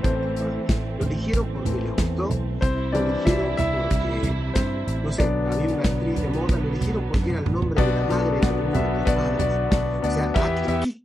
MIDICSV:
0, 0, Header, 1, 5, 480
1, 0, Start_track
1, 0, Tempo, 644884
1, 33, Time_signature, 4, 2, 24, 8
1, 8074, End_track
2, 0, Start_track
2, 0, Title_t, "Grand piano"
2, 0, Program_c, 0, 0
2, 0, Control_c, 0, 64, 127
2, 0, Note_on_c, 0, 52, 41
2, 0, Note_on_c, 0, 57, 36
2, 0, Note_on_c, 0, 60, 44
2, 0, Note_on_c, 0, 64, 70
2, 0, Note_on_c, 0, 69, 72
2, 0, Note_on_c, 0, 76, 96
2, 24, Note_on_c, 0, 72, 75
2, 29, Note_off_c, 0, 52, 0
2, 29, Note_on_c, 0, 52, 53
2, 34, Note_off_c, 0, 57, 0
2, 34, Note_on_c, 0, 57, 46
2, 37, Note_off_c, 0, 60, 0
2, 37, Note_on_c, 0, 60, 58
2, 719, Note_off_c, 0, 72, 0
2, 726, Note_off_c, 0, 60, 0
2, 1220, Note_off_c, 0, 52, 0
2, 1222, Note_off_c, 0, 57, 0
2, 1231, Note_on_c, 0, 52, 47
2, 1233, Note_on_c, 0, 57, 45
2, 1236, Note_on_c, 0, 60, 51
2, 1448, Note_off_c, 0, 52, 0
2, 1449, Note_off_c, 0, 57, 0
2, 1450, Note_off_c, 0, 60, 0
2, 1942, Note_on_c, 0, 72, 93
2, 1956, Note_on_c, 0, 60, 65
2, 1964, Control_c, 0, 64, 0
2, 1965, Note_off_c, 0, 64, 0
2, 1965, Note_off_c, 0, 76, 0
2, 1966, Note_off_c, 0, 69, 0
2, 2077, Control_c, 0, 64, 127
2, 2170, Note_off_c, 0, 72, 0
2, 2177, Note_on_c, 0, 74, 84
2, 2178, Note_off_c, 0, 60, 0
2, 2181, Note_on_c, 0, 52, 57
2, 2184, Note_on_c, 0, 55, 52
2, 2191, Note_on_c, 0, 60, 56
2, 2192, Note_on_c, 0, 62, 69
2, 2415, Note_off_c, 0, 62, 0
2, 2421, Note_on_c, 0, 76, 93
2, 2432, Note_off_c, 0, 74, 0
2, 2435, Note_on_c, 0, 64, 74
2, 2649, Note_off_c, 0, 76, 0
2, 2657, Note_off_c, 0, 64, 0
2, 2660, Note_on_c, 0, 76, 112
2, 2676, Note_on_c, 0, 64, 76
2, 3364, Note_off_c, 0, 64, 0
2, 3377, Note_on_c, 0, 72, 73
2, 3382, Note_off_c, 0, 60, 0
2, 3393, Note_on_c, 0, 60, 62
2, 3408, Note_off_c, 0, 76, 0
2, 3837, Note_off_c, 0, 52, 0
2, 3839, Note_off_c, 0, 55, 0
2, 3843, Note_off_c, 0, 60, 0
2, 3858, Note_on_c, 0, 74, 88
2, 3863, Note_on_c, 0, 50, 55
2, 3869, Note_on_c, 0, 54, 49
2, 3874, Note_on_c, 0, 59, 64
2, 3874, Note_on_c, 0, 62, 71
2, 3879, Note_off_c, 0, 72, 0
2, 3882, Control_c, 0, 64, 0
2, 4031, Control_c, 0, 64, 127
2, 4555, Note_off_c, 0, 74, 0
2, 4564, Note_off_c, 0, 62, 0
2, 5758, Note_off_c, 0, 50, 0
2, 5761, Note_off_c, 0, 54, 0
2, 5763, Note_off_c, 0, 59, 0
2, 5780, Note_on_c, 0, 59, 109
2, 5786, Note_on_c, 0, 62, 99
2, 5789, Note_on_c, 0, 47, 79
2, 5791, Note_on_c, 0, 66, 99
2, 5795, Note_on_c, 0, 74, 116
2, 5800, Control_c, 0, 64, 0
2, 5951, Control_c, 0, 64, 127
2, 6011, Note_off_c, 0, 59, 0
2, 6015, Note_off_c, 0, 62, 0
2, 6017, Note_off_c, 0, 66, 0
2, 6019, Note_off_c, 0, 74, 0
2, 6022, Note_on_c, 0, 59, 86
2, 6027, Note_on_c, 0, 62, 81
2, 6030, Note_on_c, 0, 66, 75
2, 6035, Note_on_c, 0, 69, 92
2, 6249, Note_off_c, 0, 59, 0
2, 6255, Note_off_c, 0, 62, 0
2, 6256, Note_off_c, 0, 66, 0
2, 6259, Note_off_c, 0, 69, 0
2, 6260, Note_on_c, 0, 59, 85
2, 6266, Note_on_c, 0, 62, 72
2, 6270, Note_on_c, 0, 66, 72
2, 6274, Note_on_c, 0, 74, 86
2, 6480, Note_off_c, 0, 47, 0
2, 6487, Note_off_c, 0, 59, 0
2, 6494, Note_off_c, 0, 62, 0
2, 6496, Note_off_c, 0, 66, 0
2, 6498, Note_on_c, 0, 59, 87
2, 6499, Note_off_c, 0, 74, 0
2, 6506, Note_on_c, 0, 62, 78
2, 6508, Note_on_c, 0, 66, 82
2, 6514, Note_on_c, 0, 76, 88
2, 6727, Note_off_c, 0, 59, 0
2, 6734, Note_off_c, 0, 62, 0
2, 6735, Note_off_c, 0, 66, 0
2, 6738, Note_off_c, 0, 76, 0
2, 6739, Note_on_c, 0, 59, 102
2, 6747, Note_on_c, 0, 62, 95
2, 6749, Note_on_c, 0, 66, 93
2, 6756, Note_on_c, 0, 74, 112
2, 6967, Note_off_c, 0, 59, 0
2, 6970, Note_off_c, 0, 62, 0
2, 6976, Note_off_c, 0, 66, 0
2, 6979, Note_off_c, 0, 74, 0
2, 6979, Note_on_c, 0, 59, 83
2, 6981, Note_on_c, 0, 62, 79
2, 6988, Note_on_c, 0, 66, 78
2, 6992, Note_on_c, 0, 74, 92
2, 7209, Note_off_c, 0, 59, 0
2, 7212, Note_off_c, 0, 62, 0
2, 7215, Note_off_c, 0, 66, 0
2, 7217, Note_off_c, 0, 74, 0
2, 7221, Note_on_c, 0, 59, 75
2, 7223, Note_on_c, 0, 62, 75
2, 7228, Note_on_c, 0, 66, 72
2, 7232, Note_on_c, 0, 74, 93
2, 7450, Note_off_c, 0, 59, 0
2, 7453, Note_off_c, 0, 62, 0
2, 7455, Note_off_c, 0, 66, 0
2, 7457, Note_off_c, 0, 74, 0
2, 7462, Note_on_c, 0, 59, 88
2, 7467, Note_on_c, 0, 62, 74
2, 7470, Note_on_c, 0, 66, 79
2, 7476, Note_on_c, 0, 74, 95
2, 7686, Note_off_c, 0, 59, 0
2, 7695, Note_off_c, 0, 62, 0
2, 7696, Note_off_c, 0, 66, 0
2, 7698, Note_on_c, 0, 59, 114
2, 7699, Note_off_c, 0, 74, 0
2, 7702, Note_on_c, 0, 64, 107
2, 7706, Note_on_c, 0, 52, 78
2, 7707, Note_on_c, 0, 67, 104
2, 7712, Note_on_c, 0, 76, 127
2, 7722, Control_c, 0, 64, 0
2, 7840, Control_c, 0, 64, 127
2, 7929, Note_off_c, 0, 59, 0
2, 7932, Note_off_c, 0, 64, 0
2, 7934, Note_off_c, 0, 67, 0
2, 7937, Note_off_c, 0, 76, 0
2, 7941, Note_on_c, 0, 59, 91
2, 7946, Note_on_c, 0, 64, 85
2, 7952, Note_on_c, 0, 67, 84
2, 7954, Note_on_c, 0, 76, 99
2, 8074, Note_off_c, 0, 52, 0
2, 8074, Note_off_c, 0, 59, 0
2, 8074, Note_off_c, 0, 64, 0
2, 8074, Note_off_c, 0, 67, 0
2, 8074, Note_off_c, 0, 76, 0
2, 8074, End_track
3, 0, Start_track
3, 0, Title_t, "String section"
3, 0, Program_c, 1, 48
3, 0, Note_on_c, 1, 52, 65
3, 0, Note_on_c, 1, 57, 56
3, 0, Note_on_c, 1, 60, 73
3, 1922, Note_off_c, 1, 57, 0
3, 1923, Note_off_c, 1, 52, 0
3, 1923, Note_off_c, 1, 60, 0
3, 1946, Note_on_c, 1, 55, 66
3, 1948, Note_on_c, 1, 64, 79
3, 1949, Note_on_c, 1, 48, 71
3, 3850, Note_off_c, 1, 55, 0
3, 3851, Note_off_c, 1, 64, 0
3, 3852, Note_off_c, 1, 48, 0
3, 3868, Note_on_c, 1, 59, 79
3, 3869, Note_on_c, 1, 50, 76
3, 3871, Note_on_c, 1, 54, 66
3, 5771, Note_off_c, 1, 50, 0
3, 5771, Note_off_c, 1, 59, 0
3, 5772, Note_off_c, 1, 54, 0
3, 5788, Note_on_c, 1, 54, 65
3, 5788, Note_on_c, 1, 59, 78
3, 5789, Note_on_c, 1, 50, 70
3, 7690, Note_off_c, 1, 54, 0
3, 7691, Note_off_c, 1, 50, 0
3, 7691, Note_off_c, 1, 59, 0
3, 7715, Note_on_c, 1, 67, 90
3, 7717, Note_on_c, 1, 59, 64
3, 7718, Note_on_c, 1, 52, 79
3, 8074, Note_off_c, 1, 52, 0
3, 8074, Note_off_c, 1, 59, 0
3, 8074, Note_off_c, 1, 67, 0
3, 8074, End_track
4, 0, Start_track
4, 0, Title_t, "Picked electric bass"
4, 0, Program_c, 2, 34
4, 32, Note_on_c, 2, 33, 100
4, 426, Note_off_c, 2, 33, 0
4, 514, Note_on_c, 2, 33, 94
4, 711, Note_off_c, 2, 33, 0
4, 751, Note_on_c, 2, 33, 93
4, 948, Note_off_c, 2, 33, 0
4, 992, Note_on_c, 2, 33, 90
4, 1189, Note_off_c, 2, 33, 0
4, 1228, Note_on_c, 2, 33, 93
4, 1427, Note_off_c, 2, 33, 0
4, 1474, Note_on_c, 2, 40, 83
4, 1671, Note_off_c, 2, 40, 0
4, 1710, Note_on_c, 2, 35, 88
4, 1908, Note_off_c, 2, 35, 0
4, 1953, Note_on_c, 2, 36, 99
4, 2346, Note_off_c, 2, 36, 0
4, 2432, Note_on_c, 2, 36, 89
4, 2629, Note_off_c, 2, 36, 0
4, 2668, Note_on_c, 2, 36, 90
4, 2867, Note_off_c, 2, 36, 0
4, 2911, Note_on_c, 2, 36, 94
4, 3108, Note_off_c, 2, 36, 0
4, 3148, Note_on_c, 2, 36, 98
4, 3346, Note_off_c, 2, 36, 0
4, 3393, Note_on_c, 2, 43, 80
4, 3590, Note_off_c, 2, 43, 0
4, 3628, Note_on_c, 2, 33, 84
4, 3827, Note_off_c, 2, 33, 0
4, 3869, Note_on_c, 2, 35, 104
4, 4264, Note_off_c, 2, 35, 0
4, 4349, Note_on_c, 2, 35, 94
4, 4547, Note_off_c, 2, 35, 0
4, 4589, Note_on_c, 2, 35, 92
4, 4787, Note_off_c, 2, 35, 0
4, 4831, Note_on_c, 2, 35, 94
4, 5029, Note_off_c, 2, 35, 0
4, 5070, Note_on_c, 2, 35, 90
4, 5268, Note_off_c, 2, 35, 0
4, 5314, Note_on_c, 2, 42, 84
4, 5510, Note_off_c, 2, 42, 0
4, 5553, Note_on_c, 2, 33, 92
4, 5749, Note_off_c, 2, 33, 0
4, 5793, Note_on_c, 2, 35, 94
4, 5989, Note_off_c, 2, 35, 0
4, 6033, Note_on_c, 2, 35, 95
4, 6229, Note_off_c, 2, 35, 0
4, 6271, Note_on_c, 2, 35, 99
4, 6468, Note_off_c, 2, 35, 0
4, 6513, Note_on_c, 2, 35, 93
4, 6709, Note_off_c, 2, 35, 0
4, 6750, Note_on_c, 2, 35, 92
4, 6948, Note_off_c, 2, 35, 0
4, 6994, Note_on_c, 2, 35, 105
4, 7190, Note_off_c, 2, 35, 0
4, 7233, Note_on_c, 2, 35, 104
4, 7429, Note_off_c, 2, 35, 0
4, 7472, Note_on_c, 2, 38, 89
4, 7669, Note_off_c, 2, 38, 0
4, 7710, Note_on_c, 2, 40, 107
4, 7907, Note_off_c, 2, 40, 0
4, 7950, Note_on_c, 2, 40, 100
4, 8074, Note_off_c, 2, 40, 0
4, 8074, End_track
5, 0, Start_track
5, 0, Title_t, "Drums"
5, 32, Note_on_c, 9, 36, 104
5, 32, Note_on_c, 9, 42, 78
5, 107, Note_off_c, 9, 36, 0
5, 107, Note_off_c, 9, 42, 0
5, 272, Note_on_c, 9, 42, 67
5, 346, Note_off_c, 9, 42, 0
5, 514, Note_on_c, 9, 36, 99
5, 514, Note_on_c, 9, 42, 74
5, 516, Note_on_c, 9, 38, 100
5, 588, Note_off_c, 9, 36, 0
5, 588, Note_off_c, 9, 42, 0
5, 590, Note_off_c, 9, 38, 0
5, 753, Note_on_c, 9, 42, 58
5, 755, Note_on_c, 9, 43, 62
5, 827, Note_off_c, 9, 42, 0
5, 830, Note_off_c, 9, 43, 0
5, 993, Note_on_c, 9, 36, 106
5, 994, Note_on_c, 9, 42, 81
5, 1068, Note_off_c, 9, 36, 0
5, 1069, Note_off_c, 9, 42, 0
5, 1232, Note_on_c, 9, 43, 63
5, 1236, Note_on_c, 9, 42, 67
5, 1306, Note_off_c, 9, 43, 0
5, 1310, Note_off_c, 9, 42, 0
5, 1472, Note_on_c, 9, 42, 88
5, 1474, Note_on_c, 9, 38, 107
5, 1475, Note_on_c, 9, 36, 97
5, 1546, Note_off_c, 9, 42, 0
5, 1548, Note_off_c, 9, 38, 0
5, 1550, Note_off_c, 9, 36, 0
5, 1716, Note_on_c, 9, 43, 59
5, 1717, Note_on_c, 9, 42, 64
5, 1791, Note_off_c, 9, 42, 0
5, 1791, Note_off_c, 9, 43, 0
5, 1952, Note_on_c, 9, 36, 104
5, 1955, Note_on_c, 9, 42, 74
5, 2027, Note_off_c, 9, 36, 0
5, 2030, Note_off_c, 9, 42, 0
5, 2193, Note_on_c, 9, 42, 71
5, 2268, Note_off_c, 9, 42, 0
5, 2432, Note_on_c, 9, 36, 99
5, 2432, Note_on_c, 9, 42, 82
5, 2434, Note_on_c, 9, 38, 106
5, 2506, Note_off_c, 9, 42, 0
5, 2507, Note_off_c, 9, 36, 0
5, 2508, Note_off_c, 9, 38, 0
5, 2668, Note_on_c, 9, 42, 61
5, 2671, Note_on_c, 9, 43, 68
5, 2743, Note_off_c, 9, 42, 0
5, 2746, Note_off_c, 9, 43, 0
5, 2907, Note_on_c, 9, 42, 85
5, 2911, Note_on_c, 9, 36, 97
5, 2981, Note_off_c, 9, 42, 0
5, 2985, Note_off_c, 9, 36, 0
5, 3148, Note_on_c, 9, 43, 68
5, 3152, Note_on_c, 9, 42, 67
5, 3223, Note_off_c, 9, 43, 0
5, 3226, Note_off_c, 9, 42, 0
5, 3389, Note_on_c, 9, 42, 85
5, 3391, Note_on_c, 9, 38, 102
5, 3393, Note_on_c, 9, 36, 106
5, 3464, Note_off_c, 9, 42, 0
5, 3466, Note_off_c, 9, 38, 0
5, 3468, Note_off_c, 9, 36, 0
5, 3631, Note_on_c, 9, 42, 67
5, 3705, Note_off_c, 9, 42, 0
5, 3869, Note_on_c, 9, 42, 76
5, 3870, Note_on_c, 9, 36, 109
5, 3944, Note_off_c, 9, 36, 0
5, 3944, Note_off_c, 9, 42, 0
5, 4107, Note_on_c, 9, 42, 69
5, 4181, Note_off_c, 9, 42, 0
5, 4231, Note_on_c, 9, 42, 46
5, 4305, Note_off_c, 9, 42, 0
5, 4347, Note_on_c, 9, 42, 79
5, 4350, Note_on_c, 9, 36, 105
5, 4350, Note_on_c, 9, 38, 96
5, 4422, Note_off_c, 9, 42, 0
5, 4424, Note_off_c, 9, 38, 0
5, 4425, Note_off_c, 9, 36, 0
5, 4587, Note_on_c, 9, 42, 61
5, 4590, Note_on_c, 9, 43, 67
5, 4662, Note_off_c, 9, 42, 0
5, 4665, Note_off_c, 9, 43, 0
5, 4715, Note_on_c, 9, 42, 42
5, 4789, Note_off_c, 9, 42, 0
5, 4829, Note_on_c, 9, 42, 81
5, 4831, Note_on_c, 9, 36, 112
5, 4903, Note_off_c, 9, 42, 0
5, 4906, Note_off_c, 9, 36, 0
5, 5070, Note_on_c, 9, 43, 67
5, 5074, Note_on_c, 9, 42, 64
5, 5145, Note_off_c, 9, 43, 0
5, 5148, Note_off_c, 9, 42, 0
5, 5314, Note_on_c, 9, 36, 112
5, 5316, Note_on_c, 9, 38, 53
5, 5389, Note_off_c, 9, 36, 0
5, 5391, Note_off_c, 9, 38, 0
5, 5434, Note_on_c, 9, 48, 56
5, 5508, Note_off_c, 9, 48, 0
5, 5554, Note_on_c, 9, 45, 84
5, 5628, Note_off_c, 9, 45, 0
5, 5673, Note_on_c, 9, 43, 78
5, 5748, Note_off_c, 9, 43, 0
5, 5792, Note_on_c, 9, 36, 107
5, 5793, Note_on_c, 9, 49, 93
5, 5866, Note_off_c, 9, 36, 0
5, 5867, Note_off_c, 9, 49, 0
5, 6031, Note_on_c, 9, 42, 71
5, 6106, Note_off_c, 9, 42, 0
5, 6269, Note_on_c, 9, 42, 84
5, 6272, Note_on_c, 9, 36, 111
5, 6272, Note_on_c, 9, 38, 105
5, 6344, Note_off_c, 9, 42, 0
5, 6346, Note_off_c, 9, 36, 0
5, 6346, Note_off_c, 9, 38, 0
5, 6509, Note_on_c, 9, 42, 64
5, 6512, Note_on_c, 9, 43, 71
5, 6583, Note_off_c, 9, 42, 0
5, 6586, Note_off_c, 9, 43, 0
5, 6749, Note_on_c, 9, 42, 84
5, 6751, Note_on_c, 9, 36, 112
5, 6823, Note_off_c, 9, 42, 0
5, 6825, Note_off_c, 9, 36, 0
5, 6990, Note_on_c, 9, 43, 71
5, 6994, Note_on_c, 9, 42, 76
5, 7065, Note_off_c, 9, 43, 0
5, 7069, Note_off_c, 9, 42, 0
5, 7232, Note_on_c, 9, 42, 84
5, 7233, Note_on_c, 9, 36, 114
5, 7234, Note_on_c, 9, 38, 120
5, 7306, Note_off_c, 9, 42, 0
5, 7308, Note_off_c, 9, 36, 0
5, 7308, Note_off_c, 9, 38, 0
5, 7471, Note_on_c, 9, 42, 68
5, 7546, Note_off_c, 9, 42, 0
5, 7710, Note_on_c, 9, 36, 115
5, 7711, Note_on_c, 9, 42, 80
5, 7785, Note_off_c, 9, 36, 0
5, 7785, Note_off_c, 9, 42, 0
5, 7950, Note_on_c, 9, 42, 74
5, 8025, Note_off_c, 9, 42, 0
5, 8074, End_track
0, 0, End_of_file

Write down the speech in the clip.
para tus padres? ¿Lo eligieron porque les gustó? ¿Lo eligieron porque, no sé, había una actriz de moda? ¿Lo eligieron porque era el nombre de la madre de alguno de tus padres? O sea, ¿a qué, qué,